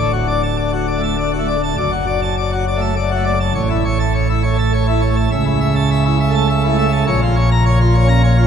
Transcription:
Already playing: D1 D2 D5
0.13 F#4
0.28 D5
0.43 A5
0.57 D5
0.72 F#4
0.88 D5
0.97 A3
1.03 A5
1.18 D5
1.33 F#4
1.39 A3
1.48 D5
1.63 A5
1.77 F#1 F#2 D5
1.92 F#4
2.07 D5
2.22 A5
2.38 D5
2.52 F#4
2.68 D5
2.77 A3
2.81 A5
2.96 D5
3.11 F#4
3.15 A3
3.25 D5
3.40 A5
3.55 A1 A2 C#5
3.70 E4
3.85 C#5
3.99 A5
4.14 C#5
4.29 E4
4.43 C#5
4.53 A3
4.59 A5
4.73 C#5
4.87 E4
4.92 A3
5.02 C#5
5.16 A5
5.31 C#2 C#3 E5
5.45 E4
5.61 E5
5.76 A5
5.91 E5
6.05 E4
6.20 E5
6.30 A3
6.35 A5
6.49 E5
6.63 E4
6.69 A3
6.79 E5
6.92 A5
7.07 A#1 A#2 C#5
7.22 F4
7.36 C#5
7.52 A#5
7.66 C#5
7.81 F4
7.95 C#5
8.04 C#4
8.09 A#5
8.24 C#5
8.38 F4
8.43 C#4

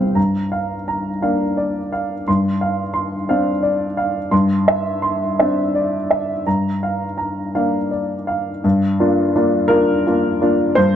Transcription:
Already playing: C2 G2 G3 C5 F5 G5
0.00 C4
0.15 G2 A#5
0.52 F5
0.88 A#5
1.22 A#3 D4 F5
1.57 D5
1.92 F5
2.28 G2 C6
2.61 F5
2.94 C6
3.29 C4 D4 F5
3.63 D5
3.97 F5
4.31 G2 C6
4.68 E5
5.02 C6
5.39 C4 D4 E5
5.75 D5
6.11 E5
6.46 G2 A#5
6.83 F5
7.18 A#5
7.55 A#3 D4 F5
7.91 D5
8.27 F5
8.64 G2
9.00 A#3 D4 F4
9.36 A#3 D4 F4
9.68 A#3 D4 F4 A#4
10.07 A#3 D4 F4
10.41 A#3 D4 F4
10.75 G2 C5

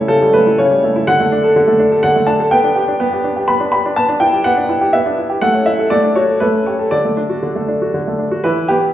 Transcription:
Already playing: C#3 G3 A3 E4 C#5
0.08 C#3 A4
0.22 G3
0.33 A3 B4
0.46 E4
0.58 C#3 C#5
0.71 G3
0.84 A3
0.96 E4
1.07 D3 F#5
1.20 A3
1.32 D4
1.44 A4
1.56 D3
1.67 A3
1.79 D4
1.92 A4
2.03 D3 F#5
2.16 A3
2.27 D4 A5
2.40 A4
2.51 B3 G5
2.64 D4
2.76 G4
2.88 D4
3.00 B3
3.13 G4
3.24 D4
3.36 G4
3.48 B3 B5
3.60 D4
3.72 G4 B5
3.86 D4
3.96 B3 A5
4.09 D4
4.20 E4 G5
4.33 G4
4.44 B3 F#5
4.57 D4
4.69 E4
4.81 G4
4.93 B3 E5
5.06 D4
5.18 E4
5.30 G4
5.41 A3 F#5
5.54 C#4
5.66 E4 E5
5.79 A4
5.90 A3 D5
6.04 D4
6.15 F#4 C#5
6.28 A4
6.40 A3 B4
6.54 C#4
6.66 G4 C#5
6.79 A4
6.91 D3 D5
7.05 A3
7.17 D4
7.30 F#4
7.43 D3
7.55 A3
7.68 D4
7.82 F#4
7.94 D3
8.07 A3
8.19 D4
8.31 F#4
8.44 E3 E4 B4
8.68 B3 G4

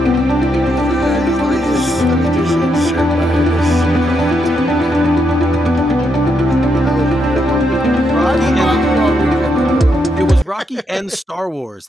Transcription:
Already playing: C2 C3 C4 G4 D5
0.05 B3
0.17 C4
0.29 D4
0.41 E4
0.54 E4
0.66 C4
0.78 D4
0.91 E4
1.02 D4
1.15 D4
1.27 E4
1.39 D4
1.51 E4
1.63 D4
1.75 C4
1.87 E4
2.00 E2 E3 B3
2.12 C4
2.24 D4
2.29 B3
2.37 E4
2.49 E4
2.61 C4
2.73 D4
2.86 E4
2.98 D4
3.10 D4
3.22 E4
3.34 D4
3.46 E4
3.58 D4
3.70 B3
3.82 D4
3.95 B3
4.07 C4
4.19 D4
4.31 E4
4.44 E4
4.56 C4
4.68 D4
4.80 E4
4.92 D4
5.04 D4
5.17 E4
5.29 D4
5.41 E4
5.53 D4
5.65 B3
5.77 D4
5.90 C2 C3 B3
6.02 C4
6.12 C4 D4
6.26 E4
6.39 E4
6.50 C4
6.63 D4
6.75 E4
6.87 D4
6.99 D4
7.11 E4
7.24 D4
7.36 E4
7.48 D4
7.60 C4
7.72 E4
7.84 D2 D3 B3
7.97 C4 F#4
8.09 D4
8.21 E4
8.34 E4
8.41 D5
8.46 C4
8.58 D4
8.71 E4
8.83 D4
8.95 D4
9.07 E4
9.19 D4
9.31 E4
9.44 D4
9.56 B3
9.68 C4
9.80 E2 E3 E4, kick, closed hi-hat
9.92 D4
10.04 E4, closed hi-hat
10.16 D4
10.29 B3 C4, kick, closed hi-hat

